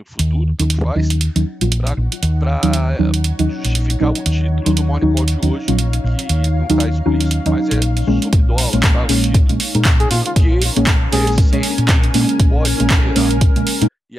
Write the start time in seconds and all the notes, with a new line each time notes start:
0.19 D#2 D#4, closed hi-hat
0.59 D#2 F#3 C#4 D#4 F#5, closed hi-hat
0.70 C#5, closed hi-hat
0.95 D#2 F#3 C#4 D#4
1.10 closed hi-hat
1.21 closed hi-hat
1.36 D#2 F#3 C#4 D#4, closed hi-hat
1.61 A#1 F#3 C#4 F4, closed hi-hat
1.72 closed hi-hat
1.87 closed hi-hat
1.97 A#1
2.12 closed hi-hat
2.22 D#2, closed hi-hat
2.63 D#2 F#3 C#4 D#4, closed hi-hat
2.73 closed hi-hat
2.99 D#2 F#3 C#4 D#4
3.14 closed hi-hat
3.24 closed hi-hat
3.39 D#2 F#3 C#4 D#4, closed hi-hat
3.64 A#1, closed hi-hat
3.75 closed hi-hat
3.90 closed hi-hat
4.00 A#1 F#3 C#4 D#4
4.15 F5, closed hi-hat
4.26 D#2, closed hi-hat
4.66 D#2 F#3 C#4 D#4, closed hi-hat
4.77 closed hi-hat
5.02 D#2 F#3 C#4 D#4
5.17 closed hi-hat
5.28 closed hi-hat
5.42 D#2 F#3 C#4 D#4, closed hi-hat
5.68 A#1 F#3 C#4 F4, closed hi-hat
5.79 closed hi-hat
5.93 closed hi-hat
6.04 A#1
6.19 closed hi-hat
6.29 D#2, closed hi-hat
6.44 closed hi-hat
6.69 D#2 F#3 C#4 D#4, closed hi-hat
6.80 closed hi-hat
7.05 D#2 F#3 C#4 D#4
7.21 closed hi-hat
7.31 closed hi-hat
7.46 D#2 F#3 C#4 D#4, closed hi-hat
7.71 A#1, closed hi-hat
7.82 closed hi-hat
7.97 closed hi-hat
8.07 A#1 G#3 A#3 C#4
8.22 closed hi-hat
8.33 A#1 C#4, kick, closed hi-hat
8.58 open hi-hat
8.73 A#1 G#3 A#3 C#4, closed hi-hat
8.83 kick, clap, closed hi-hat
9.09 A#1 G#3 A#3 C#4, open hi-hat
9.24 closed hi-hat
9.28 A#4
9.34 kick, closed hi-hat
9.49 A#1 G#3 A#3 C#4, closed hi-hat
9.60 open hi-hat
9.75 A#2 G#3 A#3 D#4, closed hi-hat
9.85 kick, clap, closed hi-hat
10.00 G#4, closed hi-hat
10.08 A#2 F4 G#5, open hi-hat
10.25 F4, closed hi-hat
10.36 A#1, kick, closed hi-hat
10.62 open hi-hat
10.76 A#1 G#3 A#3 C#4, closed hi-hat
10.87 kick, clap, closed hi-hat
11.12 A#1 G#3 A#3 C#4 G#4, open hi-hat
11.27 closed hi-hat
11.38 kick, closed hi-hat
11.52 A#1 G#3 A#3 C#4, closed hi-hat
11.63 open hi-hat
11.78 A#2, closed hi-hat
11.89 kick, clap, closed hi-hat
12.04 closed hi-hat
12.14 A#2 G#3 A#3 C#4, open hi-hat
12.29 closed hi-hat
12.40 A#1, kick, closed hi-hat
12.65 open hi-hat
12.80 A#1 G#3 A#3 C#4, closed hi-hat
12.90 kick, clap, closed hi-hat
13.16 A#1 G#3 A#3 C#4, open hi-hat
13.25 G5
13.31 closed hi-hat
13.41 kick, closed hi-hat
13.56 A#1 G#3 A#3 C#4, closed hi-hat
13.67 open hi-hat
13.81 A#2 G#3 A#3 D#4, closed hi-hat